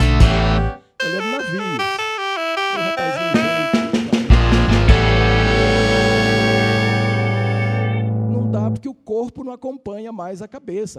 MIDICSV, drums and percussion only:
0, 0, Header, 1, 2, 480
1, 0, Start_track
1, 0, Tempo, 585366
1, 174, Time_signature, 4, 2, 24, 8
1, 7979, End_track
2, 0, Start_track
2, 0, Title_t, "Drums"
2, 2, Note_on_c, 9, 42, 53
2, 84, Note_off_c, 9, 42, 0
2, 166, Note_on_c, 9, 42, 80
2, 166, Note_on_c, 9, 49, 77
2, 169, Note_on_c, 9, 36, 104
2, 248, Note_off_c, 9, 42, 0
2, 248, Note_off_c, 9, 49, 0
2, 251, Note_off_c, 9, 36, 0
2, 2741, Note_on_c, 9, 38, 78
2, 2823, Note_off_c, 9, 38, 0
2, 3062, Note_on_c, 9, 38, 73
2, 3144, Note_off_c, 9, 38, 0
2, 3226, Note_on_c, 9, 38, 66
2, 3308, Note_off_c, 9, 38, 0
2, 3383, Note_on_c, 9, 38, 91
2, 3465, Note_off_c, 9, 38, 0
2, 3526, Note_on_c, 9, 36, 92
2, 3542, Note_on_c, 9, 38, 84
2, 3608, Note_off_c, 9, 36, 0
2, 3624, Note_off_c, 9, 38, 0
2, 3706, Note_on_c, 9, 38, 101
2, 3788, Note_off_c, 9, 38, 0
2, 3864, Note_on_c, 9, 38, 76
2, 3946, Note_off_c, 9, 38, 0
2, 4006, Note_on_c, 9, 36, 96
2, 4006, Note_on_c, 9, 49, 81
2, 4088, Note_off_c, 9, 36, 0
2, 4088, Note_off_c, 9, 49, 0
2, 7979, End_track
0, 0, End_of_file